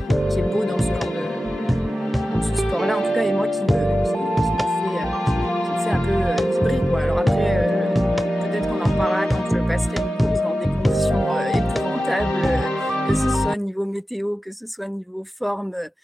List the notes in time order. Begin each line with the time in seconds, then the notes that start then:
0.09 G1 D3 G3 A3 A#3 F4 G4 A4 C5 D5, cajon bass
0.34 cajon slap
0.55 cajon slap
0.79 A1, cajon bass
1.01 cajon slap
1.25 cajon slap
1.44 F1, cajon slap
1.69 F1, cajon bass
1.89 G4, cajon slap
2.14 cajon bass
2.35 A1
2.58 G4, cajon slap
2.79 F4 A4 D5
3.03 D4 F4
3.67 G1 F3 G3 A#3 F4 G4 A4 A#4 D5 F5, cajon bass
3.92 cajon slap
4.13 A5, cajon slap
4.37 A1, cajon bass
4.58 A5, cajon slap
4.83 cajon slap
4.87 C6
5.03 A#1 G5, cajon slap
5.13 D6
5.27 A#1, cajon bass
5.47 F5, cajon slap
5.72 cajon slap
5.93 F1
6.16 cajon slap
6.37 G3 G4 A4 A#4 C5, cajon slap
6.62 F1, cajon slap
6.82 F#1, cajon slap
7.25 G1 G3 A#3 D#4 G4 A#4 D5 F5 G5, cajon bass
7.51 cajon slap
7.71 cajon slap
7.96 A#1, cajon bass
8.18 cajon slap
8.41 cajon slap
8.61 G1 D#5, cajon slap
8.85 G1, cajon bass
9.06 D6, cajon slap
9.30 cajon bass
9.51 A#1
9.74 cajon slap
9.96 A1 D#5, cajon slap
10.20 A1, cajon bass
10.40 cajon slap
10.65 F#1
10.84 G1 D#3 G3 C4 G4 A#4 C5 D#5, cajon bass
11.09 F5, cajon slap
11.30 G5 A#5, cajon slap
11.54 A#1 F5, cajon bass
11.76 D#5, cajon slap
11.99 G5, cajon slap
12.19 C2 A#5, cajon slap
12.44 C2 G#5, cajon bass
12.64 C6, cajon slap
12.89 D6, cajon slap
13.09 G#1 D#6
13.33 A#5, cajon slap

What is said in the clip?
qui est beau dans ce genre de dans, ce sport-là, en tout cas, et moi qui me, qui, me, fait, euh, qui, qui me fait un peu euh, vibrer. Quoi. Alors après, euh, peut-être qu'on en reparlera quand je passerai une course dans des conditions épouvantables, que ce soit niveau météo, que ce soit niveau forme.